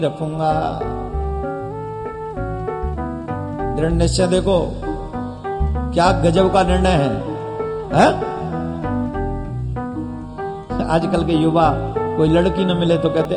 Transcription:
0.49 A1 C#4
0.80 G1 F#4 A4
1.10 C#2 G4
1.43 C#4
1.59 A1
1.71 A4
2.05 G1 A4
2.34 A1 C#4 F#4
2.68 A4
2.82 D2
2.96 B3 E4
3.28 G1 B3 D4
3.59 E1 G4
3.90 B1
4.20 B3
4.36 G1
4.82 E1 G4
5.13 G1 B3
5.44 G4
5.60 D2
5.75 B3
6.05 A1 C#4
6.36 G1 F#4 A4
6.64 C#2 G4
6.97 C#4
7.13 A1
7.20 B4
7.28 A4
7.59 G1 A4
7.84 G4
7.89 A1 C#4 F#4
8.21 A4
8.36 E2
8.51 B3 E4
8.82 G1 B3 D4
9.13 E1 G4
9.45 B1
9.76 B3
9.92 G1
10.37 E1 G4
10.69 G1 B3 E4
10.99 G3 F#4
11.16 D2
11.33 B3 G4
11.63 A1 C#4
11.94 G1 A4
12.26 C#2 A4
12.57 C#4
12.72 A1
12.89 C#5
13.20 G1 A4

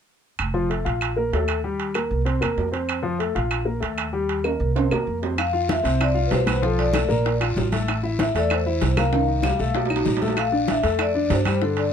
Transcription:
0.39 F1, high timbale, claves
0.54 F3 F4
0.69 A3 A4, high timbale
0.85 A#1 F4 F5, high timbale
1.01 high timbale, claves
1.16 A#3 A#4
1.32 D#2 A3 A4, high timbale, low timbale
1.48 high timbale, claves
1.64 G3 G4
1.80 high timbale
1.94 A#3 A#4, high timbale, claves
2.11 C2
2.25 C4 C5, high timbale
2.41 E2 A#3 A#4, high timbale, claves
2.57 F2, low timbale
2.72 C4 C5, high timbale
2.89 high timbale, claves
3.03 F3 F4
3.19 A3 A4, high timbale
3.35 A#1 F4 F5, high timbale
3.51 high timbale, claves
3.65 A#3 A#4
3.80 D#2 A3 A4, high timbale
3.98 high timbale, claves
4.13 G3 G4
4.29 high timbale
4.44 A#3 A#4, high timbale, claves
4.60 C2
4.75 C4 C5, high timbale
4.91 E2 A#3 A#4, low timbale, claves
5.07 F2
5.22 C4 C5, low timbale
5.38 F5, high bongo, high conga, high timbale, long guiro, claves
5.53 F4 F5, high bongo, high conga
5.69 E5, high bongo, high conga, high timbale, short guiro
5.83 C2 C4 C5, high conga, high timbale, short guiro
6.00 D5, high bongo, high conga, high timbale, long guiro, claves
6.14 F4 F5, high bongo, high conga
6.27 B4
6.31 B1 C5, high bongo, low bongo, high conga, high timbale, low timbale, short guiro
6.46 B3 B4, high conga, high timbale, short guiro, claves
6.62 F3 F4 A4, high bongo, long guiro
6.78 D5, high bongo, high conga, high timbale
6.93 A3 A4, high bongo, high conga, high timbale, short guiro, claves
7.09 A#1 A#3 A#4, high conga, short guiro
7.25 high bongo, high conga, high timbale, long guiro
7.40 F4 F5, high bongo, high conga, high timbale, claves
7.56 A1, high bongo, low bongo, high conga, low timbale, short guiro
7.72 A3 A4, high conga, high timbale, short guiro
7.88 high bongo, high conga, high timbale, long guiro, claves
8.03 E4 E5, high bongo, high conga
8.19 E5, high bongo, high conga, high timbale, short guiro
8.35 E2 A3 A4 D5, high conga, high timbale, short guiro
8.50 C5, high bongo, high conga, high timbale, long guiro, claves
8.66 E4 E5, high bongo, high conga
8.81 C2, high bongo, low bongo, high conga, high timbale, short guiro
8.97 A#3 A#4 F5, high conga, high timbale, short guiro, claves
9.13 D#3 D#4, high bongo, high conga, high timbale, long guiro
9.28 high bongo, high conga
9.43 G3 G4, high bongo, high conga, low timbale, short guiro, claves
9.59 B1 A3 A4, high conga, short guiro
9.75 high bongo, high conga, low timbale, long guiro
9.86 low timbale
9.90 D#4 D#5, high bongo, high conga, claves
9.96 low timbale
10.06 A#1, high bongo, low bongo, high conga, low timbale, short guiro
10.17 low timbale
10.22 A3 A4, high conga, short guiro
10.28 low timbale
10.37 F5, high bongo, high conga, high timbale, long guiro, claves
10.52 D4 D5, high bongo, high conga
10.68 E5, high bongo, high conga, high timbale, short guiro
10.83 F2 A3 A4, high conga, high timbale, short guiro
10.99 D5, high bongo, high conga, high timbale, long guiro, claves
11.14 D4 D5, high bongo, high conga
11.30 G2 C5, high bongo, low bongo, high conga, high timbale, low timbale, short guiro
11.45 G3 G4, high conga, high timbale, short guiro, claves
11.61 D3 D4 A4, high bongo, high conga, long guiro
11.77 D5, high bongo, high conga, high timbale

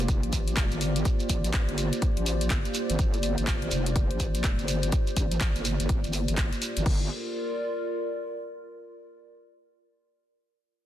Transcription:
Already playing: F1 A#3 F4 G4 C5 D5
0.08 kick, closed hi-hat, shekere
0.23 A1, closed hi-hat
0.33 kick, open hi-hat, shekere
0.47 closed hi-hat, shekere
0.56 kick, clap, closed hi-hat, shekere
0.72 G1, closed hi-hat, shekere
0.81 open hi-hat, shekere
0.96 closed hi-hat, shekere
1.05 kick, closed hi-hat, shekere
1.20 closed hi-hat, shekere
1.29 A1, kick, open hi-hat, shekere
1.44 closed hi-hat, shekere
1.53 kick, clap, closed hi-hat, shekere
1.68 G1, closed hi-hat
1.78 open hi-hat, shekere
1.93 closed hi-hat, shekere
2.02 kick, closed hi-hat, shekere
2.17 A1, closed hi-hat
2.26 open hi-hat, shekere
2.41 closed hi-hat, shekere
2.50 kick, clap, closed hi-hat, shekere
2.65 closed hi-hat, shekere
2.74 open hi-hat, shekere
2.90 G1, closed hi-hat, shekere
2.99 G1, kick, closed hi-hat, shekere
3.13 closed hi-hat, shekere
3.23 open hi-hat, shekere
3.38 G1, closed hi-hat, shekere
3.47 kick, clap, closed hi-hat, shekere
3.62 closed hi-hat
3.71 F1, open hi-hat, shekere
3.86 closed hi-hat, shekere
3.96 kick, closed hi-hat, shekere
4.11 A1, closed hi-hat
4.20 kick, open hi-hat, shekere
4.35 closed hi-hat, shekere
4.44 kick, clap, closed hi-hat, shekere
4.59 G1, closed hi-hat, shekere
4.68 open hi-hat, shekere
4.82 closed hi-hat, shekere
4.92 kick, closed hi-hat, shekere
5.07 closed hi-hat, shekere
5.17 A1, kick, open hi-hat, shekere
5.32 closed hi-hat, shekere
5.41 kick, clap, closed hi-hat, shekere
5.56 G1, closed hi-hat, shekere
5.65 open hi-hat, shekere
5.80 G1, closed hi-hat, shekere
5.89 kick, closed hi-hat, shekere
6.04 G1, closed hi-hat, shekere
6.13 open hi-hat, shekere
6.28 G1, closed hi-hat, shekere
6.38 kick, clap, closed hi-hat, shekere
6.53 closed hi-hat, shekere
6.62 open hi-hat, shekere
6.77 G1, closed hi-hat, shekere
6.86 G1 A#3 F4 G4 A4, kick, crash
6.95 A#4
7.03 D5

